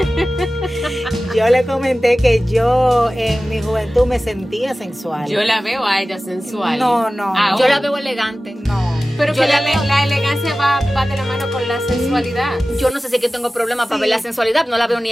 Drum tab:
CC |------------|------------|x-----------|
RD |------------|------------|-xxxxxxxxxxx|
HH |xxxxxxxxxxxx|------------|------------|
SD |---o-----o--|------------|---o-o---o--|
BD |o-----o----o|------------|o-----o----o|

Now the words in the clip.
yo le comenté que yo en mi juventud me sentía sensual. Yo la veo a ella sensual. No, no, Ah. Yo la veo elegante. no. Pero yo que la, la veo- la elegancia va, va de la mano con la sensualidad. Yo no sé si que tengo problemas para ver la sensualidad, no la veo ni